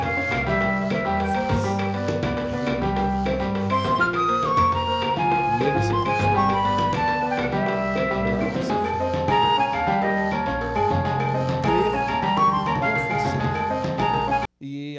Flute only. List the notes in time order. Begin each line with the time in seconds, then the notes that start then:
0.04 F5
0.48 E5
0.93 E5
1.23 G5
3.71 C6
4.00 F6
4.15 D#6
4.46 C#6
4.75 A#5
5.18 G#5
5.64 G#5
5.93 C6
6.07 G#5
6.37 C#6
6.52 B5
6.96 A5
7.31 G5
7.41 F#5
7.55 E5
9.30 A#5
9.59 G#5
9.73 F5
10.02 D#5
11.67 A#5
11.95 G#5
12.08 A#5
12.23 A#5
12.37 C#6
12.52 C6
12.67 A#5
12.82 F5
14.00 A#5
14.31 G#5